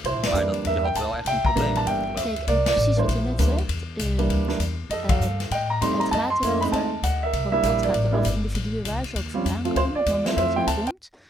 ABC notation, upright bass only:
X:1
M:4/4
L:1/8
Q:"Swing" 1/4=197
K:Cmix
V:1 name="Upright bass" clef=bass
(3C,, B,,, G,,, F,,2 E,,2 D,, z | C,, z B,,,2 G,,,2 D,,2 | C,,2 A,,,2 B,,,2 D,,2 | E,,2 C,,2 D,,2 E,,2 |
F,,2 G,,2 A,,2 F,, z | ^F,,2 =F,,2 ^D,,2 =D,,2 | C,,2 B,,,2 A,,,2 G,,,2 | A,,,2 ^C,, z _E,,2 ^E,,2 |
D,, z E,,2 F,,2 D,,2 |]